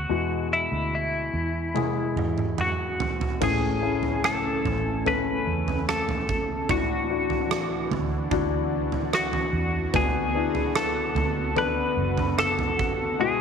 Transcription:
Already playing: B3 D4 F#4 G#4
0.09 E2 B2 G#3 E4 F#4
0.53 E4
0.72 D2
0.95 E4
1.34 E2
1.74 G#3 E4 G#4, high tom
2.16 E2, mid tom
2.38 mid tom
2.58 F#4, mid tom
3.00 floor tom
3.21 floor tom
3.40 A1 A2 C#3 E3 A3 C#4 G#4 G#5, kick, floor tom, crash
3.82 A3 C#4 E4
4.03 floor tom
4.24 A4, cross-stick
4.65 A1, floor tom
5.06 A3 C#4 A4 B4, floor tom
5.47 E2
5.68 floor tom
5.89 A4, cross-stick
6.09 floor tom
6.29 kick
6.69 D2 A2 E3 D4 E4 F#4, kick, floor tom
7.10 D4 E4 F#4
7.30 floor tom
7.51 cross-stick
7.91 D2, floor tom
8.31 D2 D4 E4 F#4, kick, floor tom
8.92 floor tom
9.13 F#4, cross-stick
9.33 floor tom
9.53 E2
9.93 D2 D3 B3 D4 F#4 G#4, kick, floor tom
10.34 B3 D4 E4
10.55 floor tom
10.75 A4, cross-stick
11.15 D2, floor tom
11.56 B3 D4 A4 B4, floor tom
11.97 F#1
12.18 floor tom
12.39 A4, cross-stick
12.59 floor tom
12.79 kick
13.19 B2 E3 G#3 E4 F#4 G#4

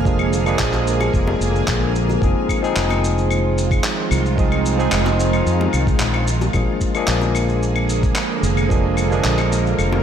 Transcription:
Already playing: F1 D3 F3 G#3 A#3 D4 G#4 F5 F6
0.05 F3 G#3 A#3 D4 G#4, kick, shaker
0.19 claves
0.33 shaker
0.46 F3 G#3 A#3 D4 G#4, claves, shaker
0.59 A#1, kick, clap, shaker
0.73 clap, high bongo, shaker
0.87 shaker
1.00 high bongo, claves, shaker
1.14 F1, kick, shaker
1.27 high bongo
1.41 F1, shaker
1.56 shaker
1.68 A#1, kick, clap, shaker
1.96 shaker
2.09 high bongo, shaker
2.21 F1 D#3 F3 G#3 C4 D#4 F4 G#4, kick, shaker
2.49 kick, claves, shaker
2.61 F3 G#3 C4 D#4 G#4, shaker
2.76 F1, clap, shaker
2.90 high bongo, claves, shaker
3.04 shaker
3.18 shaker
3.31 claves, shaker
3.58 shaker
3.71 kick, claves, shaker
3.84 clap, shaker
4.11 C2, claves, shaker
4.26 shaker
4.37 F3 G#3 C4 D#4 G#4, kick, shaker
4.52 claves
4.66 shaker
4.77 F3 G#3 C4 D#4 G#4, shaker
4.92 F1, clap, claves, shaker
5.06 clap, high bongo, shaker
5.20 shaker
5.33 claves, shaker
5.46 F2, shaker
5.61 high bongo
5.73 C2, claves, shaker
5.87 kick, shaker
6.00 A#1, clap, shaker
6.14 claves
6.27 D3 A#3 G#4, shaker
6.41 high bongo, shaker
6.53 A#1 F3 G#3 A#3 D4 G#4, kick, claves, shaker
6.81 kick, shaker
6.95 F3 G#3 A#3 D4 G#4, claves, shaker
7.08 A#1, clap, shaker
7.22 high bongo, shaker
7.35 claves, shaker
7.49 shaker
7.63 shaker
7.76 claves
7.89 shaker
8.03 kick, shaker
8.16 clap, claves, shaker
8.43 F1 A#4, shaker
8.57 claves, shaker
8.69 F3 G#3 A#3 D4 G#4, kick, shaker
8.97 claves, shaker
9.10 F3 G#3 A#3 D4 G#4, shaker
9.24 A#1, clap, shaker
9.38 clap, high bongo, claves, shaker
9.52 shaker
9.67 shaker
9.79 F1, claves, shaker
9.92 high bongo

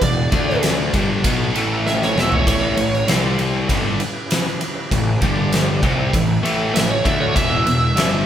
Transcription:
Already playing: B3 D4 F#4 G#4
0.01 E1 E2 B2 D5, kick, ride
0.31 D2 D3 A3 D4 A4 D5, kick, ride
0.50 snare
0.63 snare, ride
0.93 G1 G2 D3 G3 D4 F#4 B4 G#5, kick, ride
1.23 B1 B2 F#3 B3, kick, ride
1.53 A1 A2 E3 A3 E4 A4 E5, ride
1.87 E5, snare
2.02 C#5, snare
2.16 E1 E2 B2 E3 E5, snare
2.32 C#5, floor tom
2.46 A1 A2 E3 A3 C#4 E4 G4 B4 C#5, kick, ride
2.76 A1 A2 E3, ride
2.94 snare
3.08 C2 C3 G3 C4 G4 C5, snare, ride
3.39 ride
3.69 G1 G2 D3 G3 C#4 E4 G4 B4, kick, ride
4.00 ride
4.31 snare, ride
4.47 snare
4.61 ride
4.91 A1 A2 E3, kick, ride
5.21 G1 G2 D3 G3 D4 G4 D5, kick, ride
5.53 snare, ride
5.82 C2 C3 G3 C4 E4 G4 B4 E5, kick, ride
6.13 A1 A2 E3, kick, ride
6.43 A1 A2 E3 A3, ride
6.73 A1 A2 E3 E5, snare, ride
6.90 C#5
7.04 D2 D3 A3 D4 E5, kick, ride
7.20 C#5
7.34 E1 E2 B2 E3 D4 F#4 G#4 B4 E5, kick, ride
7.66 E1 E2 B2, ride
7.96 G1 G2 D3 G3 D4 G4 D5, snare, ride

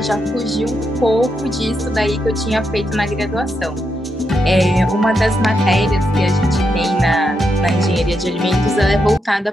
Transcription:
Already playing: D2 D3 C4 D4 E4 G4 C5 E5
0.11 cabasa
0.25 high bongo, low conga, cabasa
0.39 cabasa
0.54 low conga
0.67 cabasa
0.82 high bongo, cabasa
0.95 high conga, cabasa
1.23 high bongo, cabasa
1.38 cabasa
1.52 high conga, cabasa
1.79 high bongo, cabasa
1.94 high conga, cabasa
2.08 cabasa
2.21 high bongo
2.36 cabasa
2.50 low conga, cabasa
2.64 cabasa
2.78 high bongo, low conga
2.92 cabasa
3.07 cabasa
3.19 high bongo, high conga, cabasa
3.34 low conga
3.48 cabasa
3.63 cabasa
3.76 high bongo, high conga, cabasa
4.05 cabasa
4.19 high bongo, high conga, cabasa
4.29 G1 G3 D4 G4 A4 B4, kick, high bongo, cabasa, low woodblock
4.33 B4 F#5
4.46 low conga
4.60 A5, open hi-hat, cabasa
4.75 B1, cabasa
4.88 B5, high bongo, cabasa
5.03 low conga, low woodblock
5.15 G2 G3 D4 A4 B4 F#5, kick, open hi-hat, cabasa
5.31 high bongo, cabasa
5.44 A5, finger snap, high conga, cabasa
5.58 G3 D4 A4 B4 F#5
5.72 B1, open hi-hat, low conga, cabasa, low woodblock
5.86 G1, kick, high bongo, cabasa
6.00 high conga, cabasa
6.14 G3 D4 A4 B4 F#5
6.28 open hi-hat, high bongo, cabasa
6.42 D2, high conga, cabasa, low woodblock
6.54 G3 D4 A4 G5, kick, cabasa
6.58 B4 G5
6.70 low conga
6.84 open hi-hat, high bongo, cabasa
6.99 B1, cabasa
7.12 cabasa, low woodblock
7.26 high bongo, low conga
7.39 G2 G3 D4 A4 B4 G5, kick, open hi-hat, cabasa
7.56 cabasa
7.67 G3 D4 A4 B4 F#5, finger snap, high conga, cabasa
7.83 high bongo, low woodblock
7.96 D2, kick, open hi-hat, low conga, cabasa
8.11 cabasa
8.24 high bongo, high conga, cabasa
8.38 G3 D4 A4 B4 F#5
8.51 B1 G3 D4 A4 B4 F#5, open hi-hat, cabasa, low woodblock
8.68 high conga, cabasa
8.78 D2 D3 A3 C4 D4 E4 G4, kick, high bongo, cabasa
8.82 C5 E5 G5
8.95 low conga
9.09 open hi-hat, cabasa

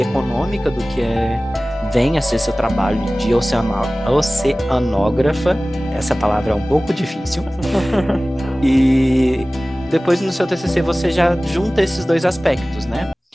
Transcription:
Already playing: A2 C3 G3 C4 E4 A4 B4 C5 G5 A5
0.03 G3
0.13 A1
0.41 G1
0.79 G3 C4 E4
1.16 C2 G5
1.54 G1 G2 D4 E5 F#5 G5 B5
2.24 C#5
2.30 B3 D5
2.69 G1 F#3 A3 B3
3.07 F#3 B4
3.82 F#3 B3 D4 E5
4.39 D5
4.59 C2 C3 B3 E4 B4 E5 G5
4.97 E3 B3 D4
5.35 B3
5.73 G3
6.11 G3
6.49 C2
6.87 G3 B3 E4
7.25 C2
7.62 C2 C3 C4 E4 G4 B4 D5 E5 G5
8.39 G3
8.77 C2 B3
9.53 G3 B3 E4
9.91 D4
10.10 E4
10.66 C2 E3 C4 E4 B4 D5
11.43 G3
11.81 B3
12.00 C3
12.28 C2
12.57 B1 G3 B3 E4
12.95 D4 E5 G5

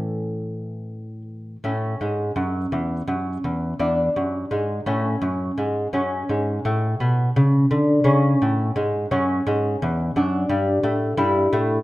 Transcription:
Already playing: A2 E3 C#4 A4
1.64 A2 C#4
2.01 G#2
2.36 F#2
2.72 E2
3.08 F#2
3.44 E2
3.80 E2 D4
4.16 F#2
4.51 G#2
4.86 A2 C#4
5.22 F#2
5.58 G#2
5.93 F#2 C#4
6.29 G#2
6.65 A2
7.00 B2
7.36 C#3
7.71 D3
8.04 C#3 C#4
8.42 A2
8.76 G#2
9.11 F#2 C#4
9.47 G#2
9.82 E2
10.16 F#2 D4
10.49 G2
10.83 A2
11.17 G2 E4
11.53 A2

